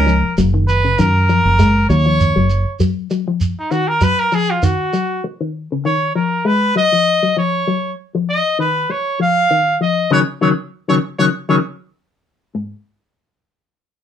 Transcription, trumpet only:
0.00 0.37 A#4 loud
0.68 1.01 B4 medium
0.99 1.89 A#4 medium
1.89 2.76 C#5 loud
3.59 3.73 D#4 medium
3.71 3.90 F#4 medium
3.88 4.05 A#4 medium
4.04 4.21 B4 loud
4.19 4.36 A#4 medium
4.35 4.52 G#4 loud
4.51 4.66 F4 medium
4.64 5.24 F#4 medium
5.86 6.13 C#5 medium
6.15 6.48 A#4 medium
6.46 6.76 B4 medium
6.77 7.33 D#5 loud
7.38 7.94 C#5 medium
8.30 8.57 D#5 medium
8.60 8.93 B4 medium
8.91 9.20 C#5 medium
9.22 9.77 F5 loud
9.82 10.10 D#5 medium
10.13 10.20 C#5 medium
10.42 10.49 C#5 medium
10.89 10.95 C#5 medium
11.19 11.26 C#5 medium
11.49 11.56 C#5 medium

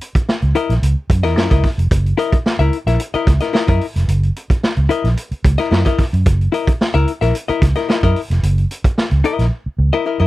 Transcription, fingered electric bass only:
0.15 muted fingered electric bass stroke medium
0.42 0.52 C#2 medium
0.69 0.79 A#1 medium
0.82 0.93 C#2 medium
1.10 1.23 F#2 medium
1.23 1.36 E2 medium
1.36 1.47 F#2 medium
1.51 1.61 C#2 medium
1.78 1.88 F1 medium
1.91 2.12 F#1 loud
2.33 muted fingered electric bass stroke soft
2.59 2.69 C#2 medium
2.86 2.96 A#1 medium
3.14 muted fingered electric bass stroke soft
3.27 3.38 C#2 medium
3.68 3.78 F#2 medium
3.96 4.05 F1 loud
4.08 4.29 F#1 loud
4.50 muted fingered electric bass stroke medium
4.77 4.87 C#2 medium
5.04 5.14 A#1 medium
5.31 muted fingered electric bass stroke soft
5.45 5.55 C#2 medium
5.71 5.82 F#2 loud
5.99 muted fingered electric bass stroke soft
6.13 6.23 F#2 medium
6.26 6.47 F#1 loud
6.67 muted fingered electric bass stroke soft
6.94 7.04 C#2 medium
7.22 7.31 A#1 medium
7.49 muted fingered electric bass stroke soft
7.62 7.73 C#2 medium
8.03 8.13 F#2 medium
8.30 8.40 F1 medium
8.43 8.63 F#1 loud
8.84 muted fingered electric bass stroke soft
9.11 9.21 C#2 loud
9.39 9.48 A#1 medium
9.66 muted fingered electric bass stroke soft
9.78 9.89 C#2 medium
10.20 10.26 F#2 medium

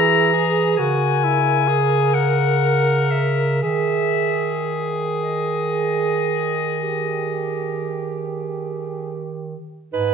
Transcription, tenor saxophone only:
0.00 0.33 E4 medium
0.33 0.80 G#4 medium
0.79 1.26 F#4 medium
1.24 1.69 E4 medium
1.68 2.15 G#4 medium
2.14 3.62 A#4 medium
3.62 9.11 G#4 medium
9.93 10.14 D#4 medium

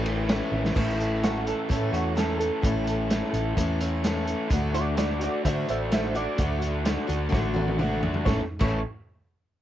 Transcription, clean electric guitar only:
1.24 1.46 F#4 loud
1.48 1.92 A4 medium
1.94 2.16 F#4 medium
2.17 2.38 A4 medium
2.39 3.76 A4 loud
4.74 4.97 F#4 medium
4.74 4.96 D5 medium
4.98 5.19 F#4 medium
4.98 5.20 D5 medium
5.22 5.43 F#4 medium
5.22 5.45 D5 medium
5.45 5.66 C5 medium
5.45 5.67 E5 medium
5.69 5.90 C5 medium
5.69 5.91 E5 loud
5.93 6.14 C5 medium
5.93 6.14 E5 medium
6.16 7.51 D5 loud
8.25 8.38 C#5 medium
8.61 8.82 C#5 medium

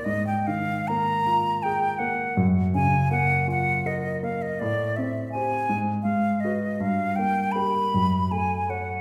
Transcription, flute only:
0.04 0.26 D#5 medium
0.27 0.48 G5 medium
0.47 0.89 F5 medium
0.88 1.64 A#5 medium
1.63 2.00 G5 medium
1.99 2.47 F#5 medium
2.75 3.11 G#5 medium
3.12 3.47 F#5 medium
3.51 3.88 F#5 medium
3.86 4.25 D#5 medium
4.24 4.43 F5 medium
4.42 4.61 D#5 medium
4.59 4.98 D5 medium
4.96 5.31 E5 medium
5.32 5.79 G#5 medium
6.03 6.42 F5 medium
6.40 6.82 D#5 medium
6.80 7.17 F5 medium
7.16 7.53 G5 medium
7.52 8.33 B5 medium
8.31 8.71 G#5 medium
8.70 9.00 F#5 medium

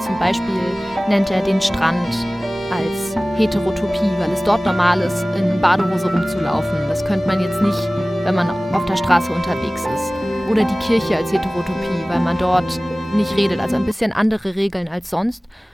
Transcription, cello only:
0.00 2.44 E4 medium
2.42 3.18 G4 medium
3.16 3.89 F4 medium
3.90 5.38 E4 medium
5.42 5.80 D4 medium
5.79 6.18 G4 medium
6.17 6.56 F4 medium
6.54 6.93 E4 medium
6.91 7.25 D4 medium
7.26 7.64 G4 medium
7.62 8.00 F4 medium
7.99 8.37 G4 medium
8.36 9.11 F4 medium
9.10 9.87 E4 medium
9.86 10.24 D4 medium
10.22 10.61 C4 medium
10.60 10.98 E4 medium
10.99 11.40 G4 medium
11.38 12.16 E4 medium
12.15 13.91 C4 medium

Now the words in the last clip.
Zum Beispiel nennt er den Strand als Heterotopie, weil es dort normal ist, in Badehose rumzulaufen. Das könnte man jetzt nicht, wenn man auf der Straße unterwegs ist. Oder die Kirche als Heterotopie, weil man dort nicht redet. Also ein bisschen andere Regeln als sonst.